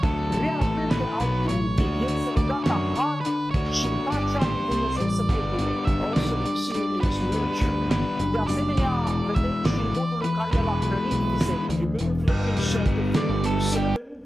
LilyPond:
<<
  \new Staff \with { instrumentName = "Lead electric guitar" } { \time 6/8 \key g \lydian \tempo 4. = 69 a'4 a'8 b'4 cis''8~ | cis''4 d''8 cis''4 b'8 | cis''4 d''8 c''4 d''8~ | d''4 e''8 d''4 d''8 |
b'4 b'8 b'4 d''8~ | d''4 e''8 d''4 b'8 | b'2 r4 | r4. d''8 a'8 g'8 | }
  \new Staff \with { instrumentName = "Overdriven electric guitar" } { \clef bass \time 6/8 \key g \lydian <d fis a>4 <a, e a>8 <a, e a>8 <b, fis b>8 <b, fis>8 | <d d' fis'>4. <d d' fis'>8 <d d'>8 <d d'>8 | <d d' fis'>4 <g d' g'>8 <g d' g'>8 <c g c'>8 <c g>8 | <g b d'>4. <g b d'>8 <g d'>8 <g d'>8 |
<g b d'>4. <g b d'>8 <g d'>8 <g d'>8 | <e, e gis>4. <e, e gis>8 <e, e>8 <e, e>8 | <e, e gis>4. <e, e gis>8 <e, e>8 <e, e>8 | g,8 g8 b8 g8 b8 d'8 | }
  \new Staff \with { instrumentName = "Picked electric bass" } { \clef bass \time 6/8 \key g \lydian d,8 a,,16 r16 a,,8 a,,16 r16 b,,8 a,,8 | d,8 d,16 r16 d,16 r16 fis,8 r4 | d,8 a,,16 r16 g,,8 a,,16 r16 c,8 a,,8 | g,,8 g,,16 r16 g,,16 r16 b,,8 r4 |
g,,8 d,16 r16 d,8 g,,16 r16 fis,,8 fis,,8 | e,,8 e,,16 r16 e,,16 r16 gis,,8 r4 | e,,8 b,,16 r16 b,,8 e,,16 r16 d,8 e,,8 | g,,8 e,,8 g,,8 r16 g,,4~ g,,16 | }
  \new DrumStaff \with { instrumentName = "Drums" } \drummode { \time 6/8 <hh bd>8 hh8 <hh bd>8 <hh sn>8 hh8 hh8 | <hh bd>8 hh8 <hh bd>8 <hh sn>8 hh8 hh8 | <hh bd>8 hh8 hh8 <hh sn>8 hh8 hh8 | <hh bd>8 hh8 <hh bd>8 <hh sn>8 hh8 hh8 |
<hh bd>8 hh8 <hh bd>8 <hh sn>8 hh8 hh8 | <hh bd>8 hh8 <hh bd>8 <hh sn>8 hh8 hh8 | <hh bd>8 hh8 hh8 <hh sn>8 hh8 hh8 | <cymc bd>8 hh8 <hh bd>8 <hh sn>8 hh8 hh8 | }
>>